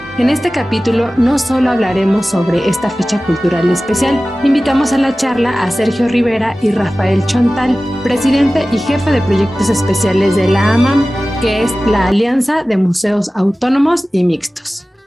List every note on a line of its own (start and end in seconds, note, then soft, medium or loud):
0.00 0.44 G1 soft
0.00 0.45 G2 soft
0.00 0.46 E3 soft
0.00 0.44 C4 soft
0.00 0.46 C4 medium
0.00 0.45 G4 medium
0.00 0.45 C5 soft
0.00 0.44 G5 medium
0.10 0.46 F4 soft
0.22 0.30 G3 soft
0.22 0.31 C4 soft
0.22 0.33 E5 soft
0.45 0.95 G1 soft
0.45 0.96 G2 soft
0.45 0.94 G3 soft
0.45 0.97 B3 soft
0.45 0.94 B3 soft
0.45 0.58 F4 medium
0.45 0.96 G4 soft
0.45 0.95 D5 soft
0.45 0.57 F5 soft
0.45 0.80 A5 soft
0.57 0.71 E4 soft
0.57 0.62 E5 soft
0.68 0.81 D4 soft
0.68 0.80 D5 soft
0.79 0.92 E5 soft
0.79 0.94 G5 soft
0.83 0.96 E4 soft
0.91 1.01 G3 soft
0.91 1.01 B3 soft
0.91 1.08 F4 soft
0.91 1.04 F5 soft
0.91 1.01 F5 soft
1.04 1.18 G4 soft
1.04 1.16 G5 soft
1.16 1.75 E1 medium
1.16 1.75 E2 medium
1.16 1.82 G3 soft
1.16 1.82 B3 soft
1.16 1.39 B3 soft
1.16 1.39 G4 soft
1.16 1.54 A4 medium
1.16 1.39 E5 soft
1.16 1.51 A5 medium
1.40 1.61 B3 soft
1.40 1.61 G4 soft
1.40 1.62 E5 soft
1.52 1.64 G4 soft
1.52 1.63 G5 soft
1.62 1.71 G3 soft
1.62 1.85 B3 soft
1.62 1.71 B3 soft
1.62 1.87 F#4 medium
1.62 1.84 G4 soft
1.62 1.85 E5 soft
1.62 1.74 E5 soft
1.62 1.86 F#5 soft
1.85 2.44 A1 medium
1.85 2.45 A2 medium
1.85 2.54 G3 soft
1.85 2.07 C4 soft
1.85 2.54 C4 soft
1.85 2.08 E4 medium
1.85 2.07 G4 soft
1.85 2.08 E5 medium
1.85 2.09 E5 soft
2.08 2.31 C4 soft
2.08 2.56 E4 medium
2.08 2.31 G4 soft
2.08 2.54 E5 medium
2.08 2.33 E5 soft
2.31 2.40 G3 soft
2.31 2.40 C4 medium
2.31 2.54 C4 soft
2.31 2.55 G4 soft
2.31 2.43 E5 soft
2.31 2.55 E5 soft
2.54 3.12 D2 medium
2.54 3.13 D2 medium
2.54 3.22 A3 medium
2.54 2.76 C4 medium
2.54 3.22 C4 medium
2.54 2.76 A4 soft
2.54 2.92 B4 medium
2.54 2.77 D5 soft
2.54 2.89 B5 medium
2.77 3.00 C4 soft
2.77 3.00 A4 soft
2.77 2.99 D5 soft
2.89 3.02 A4 medium
2.89 3.00 A5 soft
3.00 3.08 A3 medium
3.00 3.08 C4 medium
3.00 3.22 C4 medium
3.00 3.23 G4 medium
3.00 3.23 A4 medium
3.00 3.21 D5 soft
3.00 3.11 D5 medium
3.00 3.23 G5 medium
3.22 3.80 D2 medium
3.22 3.81 D2 medium
3.22 3.90 A3 medium
3.22 3.90 C4 medium
3.22 3.46 C4 medium
3.22 3.44 F#4 medium
3.22 3.46 A4 soft
3.22 3.45 D5 soft
3.22 3.45 F#5 medium
3.45 3.68 C4 soft
3.45 3.89 F#4 medium
3.45 3.68 A4 soft
3.45 3.69 D5 soft
3.45 3.91 F#5 medium
3.68 3.76 A3 medium
3.68 3.76 C4 medium
3.68 3.91 C4 soft
3.68 3.91 A4 soft
3.68 3.80 D5 soft
3.68 3.92 D5 soft
3.89 4.50 E1 medium
3.89 4.50 E2 medium
3.89 4.62 G3 medium
3.89 4.61 G3 medium
3.89 4.13 B3 medium
3.89 4.62 B3 medium
3.89 4.61 B3 medium
3.89 4.12 G4 medium
3.89 4.28 B4 medium
3.89 4.14 B4 medium
3.89 4.57 E5 medium
3.89 4.25 B5 medium
4.14 4.35 B3 soft
4.14 4.35 G4 soft
4.14 4.37 B4 soft
4.26 4.37 A4 medium
4.26 4.38 A5 medium
4.36 4.60 B3 soft
4.36 4.60 G4 soft
4.36 4.63 G4 medium
4.36 4.61 B4 soft
4.36 4.61 G5 medium
4.59 5.21 D2 medium
4.59 5.31 A3 medium
4.59 5.33 A3 medium
4.59 5.32 C4 soft
4.59 5.31 C4 soft
4.59 4.83 C4 soft
4.59 4.97 F#4 medium
4.59 4.83 A4 soft
4.59 4.83 D5 soft
4.59 5.31 D5 medium
4.59 4.96 F#5 medium
4.84 5.06 C4 soft
4.84 5.06 A4 soft
4.84 5.06 D5 soft
4.97 5.10 G4 medium
4.97 5.09 G5 soft
5.07 5.31 C4 soft
5.07 5.31 A4 soft
5.07 5.32 A4 medium
5.07 5.31 D5 soft
5.07 5.17 A5 soft
5.30 5.93 G1 medium
5.30 5.93 G2 soft
5.30 5.40 G2 soft
5.30 6.49 G3 soft
5.30 6.52 G3 soft
5.30 6.49 B3 soft
5.30 6.50 B3 soft
5.30 5.56 B3 soft
5.30 6.03 G4 medium
5.30 5.56 G4 soft
5.30 5.54 D5 soft
5.30 6.50 D5 soft
5.30 6.03 G5 soft
5.41 5.46 G2 soft
5.48 5.54 G2 soft
5.56 5.63 G2 soft
5.56 5.80 B3 soft
5.56 5.80 G4 soft
5.56 5.80 D5 soft
5.64 5.71 G2 soft
5.72 5.79 G2 soft
5.80 5.87 G2 soft
5.80 6.04 B3 soft
5.80 6.04 G4 soft
5.80 6.03 D5 soft
5.88 5.95 G2 soft
5.96 6.03 G2 soft
6.04 6.65 G1 soft
6.04 6.65 G2 soft
6.04 6.28 B3 soft
6.04 6.27 G4 soft
6.04 6.26 D5 soft
6.11 6.17 G2 soft
6.19 6.25 G2 soft
6.27 6.34 G2 medium
6.27 6.51 B3 soft
6.27 6.52 G4 soft
6.27 6.51 D5 soft
6.36 6.42 G2 medium
6.43 6.48 G2 medium
6.50 6.56 G2 medium
6.50 6.76 B3 soft
6.50 6.61 F#4 soft
6.50 6.76 G4 soft
6.50 6.76 D5 soft
6.50 6.74 F#5 medium
6.58 6.64 G2 medium
6.65 6.72 G2 medium
6.76 7.38 G1 medium
6.76 7.39 G2 medium
6.76 7.43 G2 medium
6.76 6.87 G3 medium
6.76 6.87 G3 soft
6.76 8.12 B3 medium
6.76 9.50 D4 medium
6.76 6.87 D4 soft
6.76 6.87 D4 medium
6.76 7.45 G4 medium
6.76 6.87 B4 soft
6.76 7.46 G5 medium
6.76 6.82 D6 medium
6.88 7.00 B3 soft
6.88 7.00 G4 soft
6.99 7.10 G3 medium
6.99 7.11 G3 soft
6.99 7.11 D4 soft
6.99 7.11 B4 medium
6.99 7.06 D6 soft
7.11 7.23 B3 soft
7.11 7.23 G4 soft
7.22 7.33 G3 soft
7.22 7.34 G3 medium
7.22 7.34 D4 soft
7.22 7.33 B4 soft
7.22 7.28 D6 soft
7.36 7.47 B3 soft
7.36 7.47 G4 soft
7.45 8.08 G1 medium
7.45 8.08 G2 medium
7.45 7.56 G3 medium
7.45 7.58 G3 medium
7.45 7.57 D4 medium
7.45 7.58 D4 soft
7.45 7.54 A4 medium
7.45 7.57 B4 soft
7.45 7.69 A5 medium
7.45 7.52 D6 soft
7.59 7.70 B3 soft
7.59 7.70 G4 soft
7.68 7.80 G3 soft
7.68 7.81 G3 soft
7.68 7.81 D4 soft
7.68 8.15 B4 medium
7.68 7.80 B4 soft
7.68 8.16 B5 medium
7.68 7.75 D6 soft
7.83 7.94 B3 soft
7.83 7.94 G4 soft
7.92 8.04 G3 soft
7.92 8.05 G3 soft
7.92 8.05 D4 soft
7.92 8.03 B4 soft
7.92 7.98 D6 soft
8.05 8.16 B3 soft
8.05 8.16 G4 soft
8.15 8.77 F#1 medium
8.15 8.78 F#2 medium
8.15 8.27 A3 soft
8.15 8.27 A3 medium
8.15 9.52 C4 medium
8.15 8.27 D4 medium
8.15 8.28 D4 medium
8.15 8.39 A4 medium
8.15 8.26 C5 medium
8.15 8.39 A5 medium
8.15 8.21 D6 medium
8.28 8.40 C4 soft
8.28 8.40 F#4 soft
8.38 8.50 A3 medium
8.38 8.51 A3 soft
8.38 8.51 D4 soft
8.38 8.85 F#4 medium
8.38 8.50 C5 medium
8.38 8.86 F#5 medium
8.38 8.44 D6 soft
8.42 8.52 D4 soft
8.50 8.62 C4 soft
8.50 8.62 F#4 soft
8.61 8.73 A3 medium
8.61 8.74 A3 soft
8.61 8.73 D4 medium
8.61 8.74 D4 soft
8.61 8.73 C5 soft
8.61 8.67 D6 soft
8.74 8.86 C4 soft
8.74 8.86 F#4 soft
8.85 9.47 F#1 medium
8.85 9.47 F#2 medium
8.85 8.96 A3 medium
8.85 8.97 A3 medium
8.85 8.96 D4 medium
8.85 8.97 D4 soft
8.85 9.29 A4 medium
8.85 8.97 C5 medium
8.85 9.29 A5 medium
8.85 8.91 D6 medium
8.98 9.09 C4 soft
8.98 9.09 F#4 soft
9.09 9.19 A3 medium
9.09 9.20 A3 soft
9.09 9.19 D4 medium
9.09 9.20 D4 soft
9.09 9.20 C5 medium
9.09 9.15 D6 medium
9.22 9.33 C4 soft
9.22 9.32 F#4 soft
9.30 9.43 A3 medium
9.30 9.44 A3 soft
9.30 9.42 D4 medium
9.30 9.44 D4 medium
9.30 9.53 A4 medium
9.30 9.43 C5 soft
9.30 9.39 A5 medium
9.30 9.38 D6 soft
9.43 9.54 C4 soft
9.43 9.55 F#4 soft
9.53 10.15 G1 medium
9.53 10.15 G2 medium
9.53 9.65 G3 medium
9.53 9.66 G3 medium
9.53 12.12 B3 medium
9.53 9.65 D4 medium
9.53 12.12 D4 medium
9.53 9.66 D4 medium
9.53 10.23 B4 medium
9.53 9.65 B4 medium
9.53 10.22 B5 medium
9.53 9.59 D6 medium
9.66 9.77 B3 soft
9.66 9.78 G4 medium
9.77 9.89 G3 soft
9.77 9.88 G3 medium
9.77 9.89 D4 soft
9.77 9.88 D4 soft
9.77 9.87 B4 medium
9.77 9.83 D6 medium
9.88 10.00 B3 medium
9.88 10.00 G4 medium
9.99 10.10 G3 medium
9.99 10.10 D4 medium
9.99 10.11 D4 medium
9.99 10.11 B4 medium
9.99 10.06 D6 medium
10.11 10.23 B3 soft
10.11 10.23 G4 soft
10.22 10.83 G1 medium
10.22 10.83 G2 medium
10.22 10.34 G3 medium
10.22 10.33 G3 medium
10.22 10.34 D4 medium
10.22 10.33 D4 medium
10.22 10.33 B4 medium
10.22 10.32 C5 medium
10.22 10.45 C6 medium
10.22 10.29 D6 medium
10.35 10.46 B3 soft
10.35 10.46 G4 medium
10.45 10.56 G3 medium
10.45 10.56 D4 soft
10.45 10.56 D4 medium
10.45 10.55 B4 medium
10.45 10.90 D5 medium
10.45 10.89 D6 medium
10.45 10.52 D6 medium
10.56 10.68 B3 medium
10.56 10.68 G4 medium
10.67 10.79 G3 medium
10.67 10.79 D4 medium
10.67 10.78 B4 medium
10.67 10.73 D6 medium
10.79 10.91 B3 medium
10.79 10.91 G4 soft
10.90 11.51 B1 medium
10.90 11.51 B2 medium
10.90 11.01 G3 medium
10.90 11.01 D4 medium
10.90 11.01 B4 medium
10.90 10.98 B4 medium
10.90 11.14 B5 medium
10.90 10.97 D6 medium
11.02 11.14 B3 medium
11.02 11.13 G4 medium
11.13 11.24 G3 medium
11.13 11.25 G3 soft
11.13 11.24 D4 medium
11.13 11.25 D4 soft
11.13 11.58 G4 medium
11.13 11.24 B4 medium
11.13 11.58 G5 medium
11.13 11.19 D6 medium
11.24 11.36 B3 medium
11.24 11.36 G4 medium
11.35 11.46 G3 medium
11.35 11.47 G3 medium
11.35 11.47 D4 medium
11.35 11.47 B4 medium
11.35 11.41 D6 medium
11.48 11.59 B3 medium
11.48 11.59 G4 medium
11.58 12.12 B1 medium
11.58 12.12 B2 medium
11.58 11.70 G3 medium
11.58 11.71 G3 medium
11.58 11.70 D4 medium
11.58 11.71 D4 medium
11.58 11.69 B4 medium
11.58 12.05 B4 medium
11.58 12.04 B5 medium
11.58 11.66 D6 medium
11.72 11.83 B3 medium
11.72 11.83 G4 medium
11.81 11.93 G3 medium
11.81 11.92 D4 medium
11.81 11.93 D4 medium
11.81 11.92 B4 medium
11.81 11.87 D6 medium
11.94 12.05 B3 medium
11.94 12.05 G4 medium
12.05 12.12 G3 medium
12.05 12.12 D4 medium
12.05 12.12 B4 medium
12.05 12.11 D6 medium